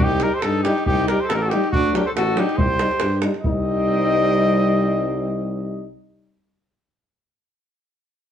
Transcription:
0.00 tuba C2, alto saxophone D#4, cornet G4
0.11 davul high
0.20 euphonium G3, trombone D#4, cornet A#4, davul high
0.25 alto saxophone G4
0.34 cornet C5
0.39 alto saxophone A4, cornet A4, davul high
0.44 tuba G2, alto saxophone D#4
0.63 euphonium G3, trombone D#4, cornet G4, davul high
0.68 alto saxophone D#4
0.78 davul high
0.86 tuba C2, cornet G4, davul low
0.92 alto saxophone D#4
0.99 davul high
1.08 euphonium G3, trombone D#4, alto saxophone G4, cornet A#4, davul high
1.21 cornet C5
1.25 alto saxophone A4
1.29 tuba A1, cornet A4 A#4, davul high
1.34 alto saxophone D#4
1.38 alto saxophone G4, cornet A4
1.45 alto saxophone F#4
1.49 euphonium G3, trombone D#4, cornet G4, davul high
1.54 alto saxophone D#4
1.64 davul high
1.72 tuba D2, alto saxophone D4, cornet F#4, davul low
1.85 davul high
1.93 euphonium F#3, trombone D4, alto saxophone G4, cornet A#4, davul high
2.06 alto saxophone A4, cornet C5
2.15 tuba A1, alto saxophone F#4, cornet A4, davul high
2.35 euphonium F#3, trombone D4, cornet G4, davul high
2.40 alto saxophone D#4
2.49 davul high
2.58 tuba C2, alto saxophone G4, cornet C5, davul low
2.79 euphonium G3, trombone D#4, davul high
2.91 davul high
3.00 tuba G2, davul high
3.22 euphonium G3, trombone D#4, davul high
3.34 davul high
3.42 tuba C2, euphonium G3, alto saxophone C4, cornet D#5, davul low
3.46 trombone D#4

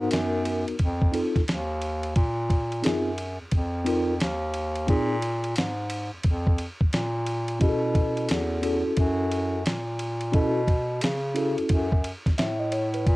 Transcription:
Already playing: tine electric piano B3 D#4 F#4 A#4
0.11 bass clarinet F#2, snare, hi-hat pedal, ride
0.45 ride
0.68 bass clarinet F2, ride
0.79 bass clarinet F2, kick, ride
1.02 kick
1.12 tine electric piano C4 D#4 F4 A4, ride
1.36 kick, snare, ride
1.48 bass clarinet D#2, snare, hi-hat pedal, ride
1.82 ride
2.03 ride
2.16 bass clarinet A#2, kick, ride
2.50 kick, ride
2.72 ride
2.82 bass clarinet F#2, tine electric piano C4 D#4 F4 G#4, snare, hi-hat pedal, ride
3.18 ride
3.41 bass clarinet F2
3.51 bass clarinet F2, kick, ride
3.85 tine electric piano C4 D#4 F4 A#4, ride
4.20 bass clarinet D#2, snare, hi-hat pedal, ride
4.54 ride
4.76 ride
4.87 bass clarinet A#2, tine electric piano C4 D#4 F4 G#4, kick, ride
5.22 ride
5.44 ride
5.56 bass clarinet G#2, snare, hi-hat pedal, ride
5.90 ride
6.13 bass clarinet F2
6.24 bass clarinet F2, kick, ride
6.47 kick
6.58 ride
6.81 kick
6.93 bass clarinet A#2, snare, hi-hat pedal, ride
7.27 ride
7.48 ride
7.59 bass clarinet B2, tine electric piano C#4 E4 F#4 G#4, kick, ride
7.69 tine electric piano A4
7.95 kick, ride
8.17 ride
8.29 bass clarinet E2, snare, hi-hat pedal, ride
8.62 tine electric piano C#4 E4 F#4 A4, ride
8.86 bass clarinet F#2
8.97 bass clarinet F#2, kick, ride
9.32 ride
9.66 bass clarinet A#2, snare, hi-hat pedal, ride
9.99 ride
10.21 ride
10.32 bass clarinet B2, tine electric piano C#4 E4 F#4 A4, kick, ride
10.68 kick, ride
11.01 bass clarinet C#3, snare, hi-hat pedal, ride
11.34 tine electric piano C#4 E4 F#4 A4, ride
11.58 bass clarinet F#2, ride
11.69 bass clarinet F#2, kick, ride
11.92 kick
12.04 ride
12.26 kick, snare, ride
12.38 bass clarinet A2, tine electric piano E5, snare, hi-hat pedal, ride
12.60 tine electric piano D#5
12.72 tine electric piano C#5, ride
12.94 tine electric piano B4, ride
13.07 bass clarinet A#2, kick, ride

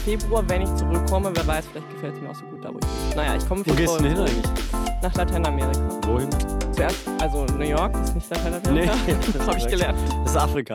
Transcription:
Already playing: sub bass E1, analog synth pad C3 A3 F4
0.07 shaker
0.20 sub bass F1, closed hi-hat, shaker
0.36 shaker
0.49 sub bass D2, analog synth pad D3, synth stab A3 D4 F4 A4, kick, closed hi-hat, shaker
0.66 shaker
0.78 closed hi-hat
0.94 synth stab A3 D4 F4 A4, shaker
1.07 closed hi-hat, shaker
1.24 shaker
1.36 sub bass D2, synth stab A3 D4 F4 A4, kick, snare, closed hi-hat
1.53 shaker
1.66 analog synth pad B3 G4
2.82 sub bass A1, synth stab C4 E4 G4 A4, kick, closed hi-hat, crash, shaker
2.99 shaker
3.11 synth pluck D5, closed hi-hat, shaker
3.27 synth stab C4 E4 G4 A4, shaker
3.41 closed hi-hat, shaker
3.57 shaker
3.69 sub bass A1, synth stab C4 E4 G4 A4, synth pluck E5, snare, closed hi-hat, shaker
3.86 shaker
3.98 sub bass F1, synth stab A3 C4 F4 A4, kick, closed hi-hat, shaker
4.15 shaker
4.28 snare, closed hi-hat
4.44 sub bass E1, synth stab A3 C4 F4 A4, kick, cross-stick, shaker
4.57 snare, closed hi-hat, shaker
4.73 synth stab A3 C4 F4 A4, shaker
4.86 sub bass F1, synth pluck F5, closed hi-hat, shaker
5.02 shaker
5.15 sub bass D2, synth stab A3 D4 F4 A4, kick, closed hi-hat, shaker
5.32 shaker
5.44 synth pluck A5, closed hi-hat, shaker
5.61 synth stab A3 D4 F4 A4, shaker
5.74 closed hi-hat, shaker
5.90 shaker
6.02 sub bass D2, synth stab A3 D4 F4 A4, synth pluck A5, closed hi-hat, high timbale, shaker
6.19 shaker
6.32 sub bass G1, synth stab G3 B3 D4 G4, kick, closed hi-hat, shaker
6.48 shaker
6.61 closed hi-hat, high timbale
6.77 sub bass A1, synth stab G3 B3 D4 G4, kick, cross-stick, high timbale, shaker
6.90 snare, closed hi-hat, shaker
7.06 synth stab G3 B3 D4 G4, shaker
7.19 sub bass G1, synth pluck G5, closed hi-hat, shaker
7.35 shaker
7.48 sub bass A1, synth stab A3 C4 E4 G4, kick, closed hi-hat, shaker
7.65 shaker
7.77 synth pluck D5, closed hi-hat, shaker
7.94 synth stab A3 C4 E4 G4, shaker
8.07 closed hi-hat, shaker
8.23 shaker
8.35 sub bass A1, synth stab A3 C4 E4 G4, synth pluck E5, snare, closed hi-hat, shaker
8.52 shaker
8.65 sub bass F1, synth stab A3 C4 F4 A4, kick, closed hi-hat, shaker
8.81 shaker
8.94 snare, closed hi-hat
9.10 sub bass E1, synth stab A3 C4 F4 A4, kick, cross-stick, shaker
9.23 snare, closed hi-hat, shaker
9.39 synth stab A3 C4 F4 A4, shaker
9.52 sub bass F1, synth pluck F5, closed hi-hat, shaker
9.68 shaker
9.81 sub bass D2, synth stab A3 D4 F4 A4, kick, closed hi-hat, shaker
9.98 shaker
10.10 synth pluck A5, closed hi-hat, shaker
10.27 synth stab A3 D4 F4 A4, shaker
10.40 closed hi-hat, shaker

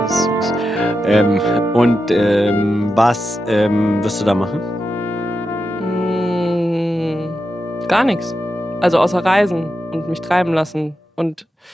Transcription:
0.08 tuba F1, euphonium A3, french horn D#4, flugelhorn F4, trumpet F5
0.41 tuba F1, flugelhorn D#4, french horn D#4, trumpet F5
0.75 tuba A#1, euphonium A#3, french horn D4, flugelhorn D4, trumpet F5
1.09 tuba A#1, french horn D4, trumpet F5
1.43 tuba A#1, french horn D4, trumpet F5
1.77 tuba A#1, french horn D#4, trumpet F5
2.12 tuba A#1, french horn F4, trumpet F5
2.46 tuba A#1, french horn G4, trumpet F5
2.80 tuba A#1, euphonium F3, french horn A#3, flugelhorn D4, trumpet D4
3.46 trumpet D#4
4.12 trumpet D4
4.79 flugelhorn D#4, trumpet F4
5.45 french horn A3, trumpet F4
5.81 trumpet A4
6.93 tuba A#1, euphonium F3, french horn A#3, flugelhorn F4, trumpet D5

